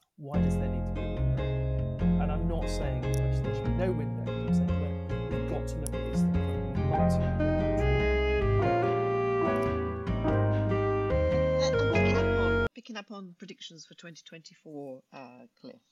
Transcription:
0.34 F1 F3 D#4 G#4 C5
0.95 D#4 G#4 C5
1.16 C2 C3
1.37 C2 D#4 G#4 C5
1.78 F1
1.99 F1 F3 D#4 G#4 C5
2.61 D#4 G#4 C5
2.81 C2 C3
3.02 C2 D#4 G#4 C5
3.44 A1 C#4 G#4 C5
3.64 A#1 A#3
4.26 C#4 G#4 C5
4.47 F2 F3
4.68 F2 C#4 G#4 C5
5.09 A#1 C#4 G#4 C5
5.31 A#1 A#3 C#4 G#4 C5
5.92 C#4 G#4 C5
6.13 F2 F3
6.34 F2 C#4 G#4 C5
6.54 G1
6.75 F1 G#3 D#4 G4
6.93 F1 F3 C5 G5
6.99 D#5
7.39 D#4
7.58 G#3 D#4 G4
7.79 C2 C3 G#4
7.99 C2 G#3 D#4
8.41 G#1 G4
8.59 A#1 A#2 G#3 C#4 F4 A#4
8.63 C5 C#5
8.82 G#3 C#4 F4 G4
9.41 A1 G3 B3 E4 G4
9.45 A2 C#4 B4 C#5
9.66 E2
10.07 A1 G3 C4 D#4
10.24 G#1 G#2 D#4 G4
10.29 A#4 C5
10.69 G3 C4 D#4 G4
11.10 D#2 D#3 C5
11.31 D#2 G3 C4 D#4
11.73 G#1 A#4
11.90 F#1 F#3 A#3 E4 G#4 A#4
11.94 G#4 C#5
12.14 A#3 E4 G#4 A#4

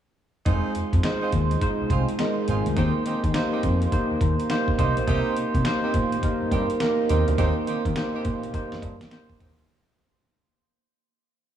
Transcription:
0.46 F1 G#3 C4 D#4 F4 G#4 C5, kick, closed hi-hat
0.75 F2, closed hi-hat
0.93 F2, kick, closed hi-hat
1.03 G#3 D#4 F4 C5, snare, closed hi-hat
1.22 C4 D#4 F4 G#4 C5
1.32 D#2, kick, closed hi-hat
1.51 closed hi-hat
1.61 G#3 D#4 F4 C5, kick, closed hi-hat
1.80 C2
1.90 C2 C4 D#4 F4 G#4 C5, kick, closed hi-hat
2.09 closed hi-hat
2.19 G#3 D#4 F4 A#4, snare, closed hi-hat
2.48 G#1 C4 D#4 F4 G#4 C5, closed hi-hat
2.66 D2, closed hi-hat
2.76 D#2 A#3 C4 D#4 G4 A#4 C5, kick, closed hi-hat
3.05 D#3 C4 D#4 G4 A#4 C5, closed hi-hat
3.24 D#3, kick, closed hi-hat
3.34 A#3 D#4 G4 C5, snare, closed hi-hat
3.52 C4 D#4 G4 A#4 C5
3.63 F2, kick, closed hi-hat
3.82 closed hi-hat
3.92 A#3 D#4 G4 C5, kick, closed hi-hat
4.11 D#2
4.21 D#2 A#5, kick, closed hi-hat
4.40 closed hi-hat
4.50 A#3 D#4 G4 C5 G5, snare, closed hi-hat
4.68 kick
4.78 C2 A#3 C4 D#4 G4 A#4 C5 D#5, kick, closed hi-hat
4.97 A#1, closed hi-hat
5.07 C2 C4 D#4 G4 A#4 C5, kick, closed hi-hat
5.37 C3, closed hi-hat
5.54 C3, kick, closed hi-hat
5.65 A#3 D#4 G4 C5, snare, closed hi-hat
5.83 C4 D#4 G4 A#4 C5
5.94 A#2, kick, closed hi-hat
6.12 closed hi-hat
6.23 A#3 D#4 G4 A#4, kick, closed hi-hat
6.42 G2
6.51 G2 C4 D#4 G4 A#4 C5, kick, closed hi-hat
6.70 closed hi-hat
6.80 A#3 D#4 G4 A#4, snare, closed hi-hat
7.09 D#2 C4 D#4 G4 A#4 C5, closed hi-hat
7.28 D2, closed hi-hat
7.38 D#2 A#3 C4 D#4 G4 A#4 C5, kick, closed hi-hat
7.67 D#3 C4 D#4 G4 A#4 C5, closed hi-hat
7.85 D#3, kick, closed hi-hat
7.96 A#3 D#4 G4 C5, snare, closed hi-hat
8.14 C4 D#4 G4 A#4 C5
8.25 A#2, kick, closed hi-hat
8.43 closed hi-hat
8.54 A#3 D#4 G4 C5, kick, closed hi-hat
8.72 G2, snare
8.82 G2, kick, closed hi-hat
9.01 snare, closed hi-hat
9.11 A#3 D#4 G4 C5, snare, closed hi-hat
9.30 kick
9.40 D#2 C4 D#4 G4 A#4 C5, kick, closed hi-hat
9.59 D2, closed hi-hat

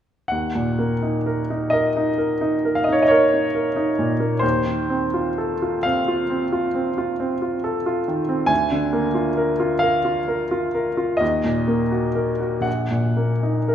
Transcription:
0.28 D#2 F#5
0.55 A#2
0.79 A#3
1.03 D#4
1.26 A#4
1.50 D#4
1.70 A#4 D#5
1.97 D#4
2.18 A#4
2.41 D#4
2.65 A#4
2.75 F5
2.84 D#5
2.89 D#4 C#5
3.02 D#5
3.08 A#4 C#5
3.33 D#4
3.55 A#4
3.76 D#4
3.99 A#2
4.20 A#3
4.39 D#2 C5
4.66 D#3
4.90 C4
5.14 F4
5.38 A4
5.62 F4
5.83 C4 F5
6.08 F4
6.30 C4
6.52 F4
6.75 C4
6.98 F4
7.20 C4
7.42 F4
7.64 A4
7.86 F4
8.08 D#3
8.29 C4
8.46 D2 G#5
8.72 D3
8.93 A#3
9.14 F4
9.37 A#4
9.60 F4
9.79 A#4 F5
10.05 F4
10.28 A#4
10.51 F4
10.75 A#4
10.97 F4
11.17 D#2 D#5
11.44 A#2
11.68 A#3
11.91 F#4
12.15 A#4
12.40 F#4
12.61 A#1 F#5
12.91 A#2
13.17 A#3
13.43 D#4
13.68 A#4

